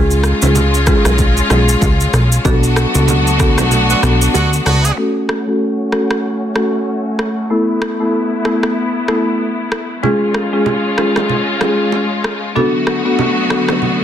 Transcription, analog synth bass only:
0.00 0.33 C#2 loud
0.42 0.94 C#2 medium
1.05 1.42 B1 medium
1.50 1.76 B1 medium
1.82 2.08 C#2 medium
2.13 2.39 B1 medium
2.45 2.86 B1 loud
2.95 3.60 C#2 loud
3.58 3.95 B1 medium
4.03 4.29 B1 medium
4.35 4.61 D2 medium
4.66 4.92 C#2 medium

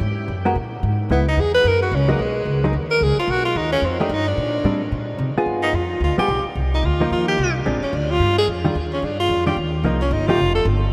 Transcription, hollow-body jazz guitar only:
0.45 0.55 G#3 medium
0.45 0.55 B3 medium
0.45 0.55 F#4 medium
0.45 0.56 A#4 medium
1.11 1.26 G#3 medium
1.11 1.26 B3 medium
1.11 1.26 E4 medium
2.08 2.18 F#3 medium
2.08 2.19 G#3 medium
2.08 2.19 D#4 medium
2.64 2.73 F#3 medium
2.64 2.74 G#3 medium
2.64 2.74 D#4 medium
4.00 4.10 F3 medium
4.00 4.10 A3 medium
4.00 4.10 D#4 medium
4.00 4.10 G4 medium
4.65 4.80 G3 medium
4.65 4.80 C4 medium
4.65 4.81 D4 medium
5.38 5.73 B3 medium
5.38 5.73 F4 medium
5.38 5.73 G#4 medium
6.18 6.28 G3 medium
6.18 6.28 B3 medium
6.18 6.28 F4 medium
6.18 6.29 G#4 medium
7.00 7.36 F3 medium
7.00 7.37 A#3 medium
7.00 7.37 D#4 medium
7.66 7.81 G#3 medium
7.66 7.81 C4 medium
7.66 7.81 D4 medium
8.64 8.74 D#3 medium
8.64 8.74 G3 medium
8.64 8.75 D4 medium
8.64 8.75 F4 medium
9.46 9.56 D#3 medium
9.46 9.56 G3 medium
9.46 9.57 D4 medium
9.46 9.57 F4 medium
9.84 10.00 F3 medium
9.84 10.00 A#3 medium
9.84 10.00 D#4 medium
10.28 10.38 F3 medium
10.28 10.38 A3 medium
10.28 10.39 D#4 medium
10.28 10.39 G4 medium

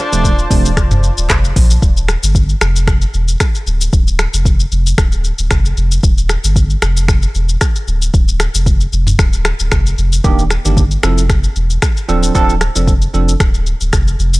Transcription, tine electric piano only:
0.12 0.29 C3 medium
0.12 0.29 F3 medium
0.12 0.29 A3 medium
0.12 0.29 D4 medium
0.50 0.69 C3 medium
0.50 0.69 F3 medium
0.50 0.69 A3 medium
0.50 0.69 D4 medium
10.24 10.43 D#3 medium
10.24 10.43 A#3 medium
10.24 10.43 D4 medium
10.24 10.43 G4 loud
10.65 10.82 D#3 medium
10.65 10.82 A#3 medium
10.65 10.82 D4 medium
10.65 10.82 G4 medium
11.03 11.22 F3 medium
11.03 11.22 C4 medium
11.03 11.22 E4 medium
11.03 11.22 A4 medium
12.08 12.33 F3 medium
12.08 12.33 C4 medium
12.08 12.33 D4 medium
12.08 12.33 A4 loud
12.35 12.53 F3 medium
12.35 12.53 C4 medium
12.35 12.53 D4 medium
12.35 12.53 A4 loud
12.75 12.92 F3 medium
12.75 12.92 C4 medium
12.75 12.92 D4 medium
12.75 12.93 A4 medium
13.14 13.32 F3 medium
13.14 13.32 C4 medium
13.14 13.32 D4 medium
13.14 13.32 A4 medium

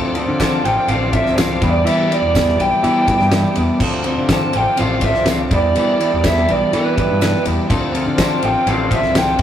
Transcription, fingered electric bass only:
0.00 0.24 D2 medium
0.28 0.60 D3 medium
0.64 0.75 A1 loud
0.88 1.21 A1 loud
1.25 1.58 C2 medium
1.62 1.84 E2 loud
1.84 2.18 E3 loud
2.22 2.55 E2 medium
2.58 2.69 B1 medium
2.83 3.16 E3 loud
3.20 3.42 G2 medium
3.57 3.67 E2 medium
3.81 4.13 D2 loud
4.18 4.50 D3 medium
4.54 4.65 A1 medium
4.79 5.12 A1 loud
5.15 5.48 C2 medium
5.51 5.73 E2 loud
5.77 6.09 E3 loud
6.13 6.45 E2 medium
6.50 6.60 B1 loud
6.73 7.06 E3 loud
7.10 7.32 G2 medium
7.47 7.57 E2 loud
7.70 8.03 D2 medium
8.06 8.39 D3 medium
8.43 8.53 A1 loud
8.66 8.99 A1 loud
9.03 9.36 C2 medium
9.39 9.42 E2 loud

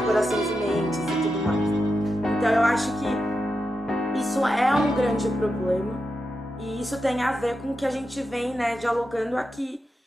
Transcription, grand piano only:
0.00 1.41 C#2 medium
0.00 1.42 C#3 medium
0.00 0.67 B3 medium
0.00 0.67 C#4 medium
0.00 1.47 E4 medium
0.00 1.47 G#4 medium
0.00 0.64 B4 medium
0.67 1.41 B3 medium
0.67 1.41 C#4 medium
0.67 0.74 D#4 soft
0.67 1.42 F#4 medium
0.74 1.45 E3 medium
1.45 4.72 G#1 medium
1.45 4.71 G#2 medium
1.45 2.20 G#3 medium
1.45 2.21 C4 medium
1.45 2.21 D#4 medium
1.45 1.52 F#4 medium
1.53 2.25 G#4 medium
2.23 3.01 G#3 medium
2.23 3.02 C4 medium
2.23 3.02 D#4 medium
2.23 3.02 F#4 medium
3.05 3.85 G#3 medium
3.05 3.85 C4 medium
3.05 3.85 D#4 medium
3.05 3.85 F#4 medium
3.88 4.70 G#3 medium
3.88 4.71 C4 medium
3.88 4.71 D#4 medium
3.88 4.71 F#4 medium
4.72 8.53 C#2 medium
4.72 8.50 G#3 medium
4.72 8.52 B3 medium
4.76 8.54 C#4 medium
4.76 8.56 E4 medium

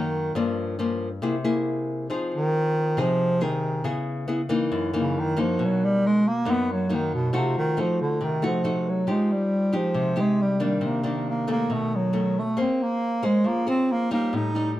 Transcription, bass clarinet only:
0.00 0.37 D#3 medium
2.35 3.02 D#3 loud
3.01 3.45 F3 loud
3.44 3.86 D#3 medium
4.96 5.21 C#3 medium
5.20 5.42 D#3 medium
5.41 5.66 F3 medium
5.64 5.86 F#3 medium
5.85 6.08 G3 loud
6.06 6.29 G#3 loud
6.28 6.52 A#3 medium
6.51 6.70 B3 loud
6.72 6.96 F#3 medium
6.95 7.13 D#3 medium
7.14 7.39 B2 medium
7.38 7.57 C3 medium
7.58 7.83 D#3 medium
7.81 8.01 F3 medium
8.02 8.26 D3 medium
8.24 8.44 D#3 medium
8.46 8.91 F3 medium
8.89 9.12 F#3 medium
9.11 9.34 G#3 medium
9.32 9.77 G3 medium
9.76 10.21 F3 medium
10.20 10.43 G#3 medium
10.42 10.62 G3 medium
10.64 10.88 G3 medium
10.86 11.28 A#3 medium
11.30 11.48 A#3 medium
11.51 11.74 A#3 medium
11.73 11.97 A3 medium
11.95 12.41 F#3 medium
12.39 12.59 A3 medium
12.61 12.85 C4 medium
12.83 13.27 A#3 loud
13.25 13.49 G#3 medium
13.47 13.68 A#3 loud
13.69 13.94 C4 medium
13.92 14.12 A#3 medium
14.13 14.37 A#3 medium
14.36 14.73 D#4 medium

